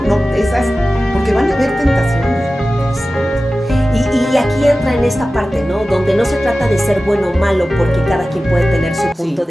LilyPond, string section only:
\new Staff \with { instrumentName = "String section" } { \clef bass \time 5/4 \key des \lydian \tempo 4 = 164 << { <f g'>1~ <f g'>4 | <des aes'>1~ <des aes'>4 | <c ees'>1~ <c ees'>4 | <des f'>1~ <des f'>4 |
<ees g>1~ <ees g>4 | } \\ { bes1~ bes4~ | bes1~ bes4 | aes1~ aes4 | aes1~ aes4 |
des'1~ des'4 | } >> }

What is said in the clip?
No esas, porque van a haber tentaciones. Y, y aquí entra en esta parte, ¿no? Donde no se trata de ser bueno o malo, porque cada quien puede tener su punto Sí.